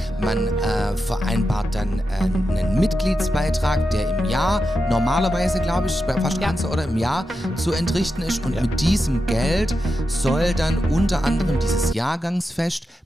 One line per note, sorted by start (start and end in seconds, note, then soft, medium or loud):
0.00 6.99 D#1 medium
0.00 11.94 D#3 medium
0.00 11.94 A#3 medium
0.00 11.94 F#4 medium
0.22 0.33 F#3 loud
0.22 0.49 A#4 loud
0.37 0.47 F#3 medium
0.51 0.58 D#2 medium
0.51 1.04 A#4 loud
0.65 0.69 D#2 medium
0.79 0.86 D#2 medium
0.93 0.97 D#2 medium
1.21 1.32 F#3 medium
1.36 1.46 F#3 medium
1.50 1.57 D#2 medium
1.64 1.68 D#2 medium
1.78 1.85 D#2 medium
1.92 1.97 D#2 medium
2.21 2.31 F#3 medium
2.35 2.45 F#3 medium
2.49 2.56 D#2 medium
2.49 3.58 D#5 loud
2.63 2.67 D#2 medium
2.77 2.84 D#2 medium
2.92 2.96 D#2 medium
3.20 3.30 F#3 loud
3.34 3.44 F#3 medium
3.48 3.55 D#2 medium
3.62 3.66 D#2 medium
3.62 4.20 D#5 loud
3.76 3.83 D#2 loud
3.91 3.95 D#2 medium
4.19 4.29 F#3 loud
4.19 4.48 C#5 medium
4.33 4.43 F#3 medium
4.47 4.54 D#2 medium
4.47 4.77 D#5 loud
4.61 4.66 D#2 medium
4.75 4.82 D#2 loud
4.75 5.34 F5 loud
4.90 4.94 D#2 medium
5.18 5.28 F#3 medium
5.32 5.42 F#3 medium
5.32 6.45 D#5 loud
5.46 5.53 D#2 medium
5.60 5.64 D#2 medium
5.74 5.81 D#2 loud
5.88 5.93 D#2 medium
6.17 6.27 F#3 medium
6.31 6.42 F#3 medium
6.45 6.52 D#2 medium
6.59 6.64 D#2 medium
6.73 6.80 D#2 medium
6.87 6.92 D#2 medium
7.02 11.94 D#1 medium
7.02 7.06 D#2 medium
7.30 7.41 A#3 medium
7.44 7.55 F#3 medium
7.58 7.65 D#2 medium
7.72 7.77 D#2 medium
7.87 7.94 D#2 loud
8.01 8.05 D#2 medium
8.29 8.40 A#3 loud
8.43 8.54 F#3 medium
8.57 8.64 D#2 medium
8.71 8.76 D#2 medium
8.86 8.93 D#2 loud
9.00 9.04 D#2 medium
9.28 9.39 A#3 medium
9.42 9.53 F#3 medium
9.56 9.63 D#2 medium
9.71 9.75 D#2 medium
9.85 9.92 D#2 medium
9.99 10.03 D#2 medium
10.27 10.38 A#3 loud
10.41 10.52 F#3 medium
10.56 10.63 D#2 medium
10.70 10.74 D#2 medium
10.84 10.91 D#2 medium
10.98 11.02 D#2 medium
11.26 11.37 A#3 loud
11.40 11.51 F#3 medium
11.48 11.56 B4 medium
11.55 11.62 D#2 medium
11.55 11.94 A#4 loud
11.69 11.73 D#2 medium
11.83 11.90 D#2 medium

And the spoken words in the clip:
Man äh, vereinbart dann äh, einen Mitgliedsbeitrag, der im Jahr normalerweise, glaube ich, bei fast Ja. so, oder im Jahr zu entrichten ist. Und mit diesem Geld soll dann unter anderem dieses Jahrgangsfest